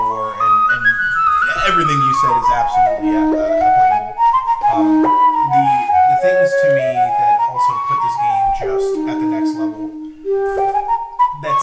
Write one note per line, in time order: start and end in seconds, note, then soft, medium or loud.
0.00 0.13 B5 medium
0.11 0.42 C#6 medium
0.40 0.68 D#6 medium
0.69 0.75 F#6 medium
0.84 0.90 G#6 medium
0.98 1.12 F#6 medium
1.15 1.28 E6 medium
1.27 1.43 D#6 medium
1.42 1.55 F#6 medium
1.56 1.86 E6 medium
1.85 2.15 D#6 medium
2.14 2.30 C#6 medium
2.29 2.42 A#5 medium
2.43 2.56 B5 medium
2.57 2.71 G#5 medium
2.72 2.88 F#5 medium
2.86 3.00 D#5 medium
3.01 3.34 D#4 medium
3.33 3.50 D#5 medium
3.48 3.63 E5 medium
3.61 3.89 F#5 medium
3.91 3.97 G#5 medium
4.18 4.32 A#5 loud
4.33 4.39 C6 medium
4.46 4.52 A#5 medium
4.63 4.75 G#5 medium
4.75 5.06 D#4 medium
5.05 5.36 B5 medium
5.34 5.48 A#5 medium
5.50 5.63 F#5 medium
5.64 5.91 G#5 medium
5.92 6.20 F#5 medium
6.21 6.49 C#5 medium
6.49 6.81 C#5 medium
6.79 6.94 E5 medium
6.94 7.07 F#5 medium
7.07 7.37 G#5 medium
7.39 7.45 A#5 medium
7.55 7.71 B5 medium
7.70 7.99 C#6 medium
8.00 8.15 A#5 medium
8.17 8.32 G#5 medium
8.30 8.64 G5 medium
8.63 8.96 G4 medium
8.95 9.91 D#4 medium
10.25 10.59 G4 medium
10.58 10.73 G5 medium
10.74 10.80 G#5 medium
10.88 10.95 A#5 medium
11.19 11.25 B5 medium
11.48 11.62 C#6 medium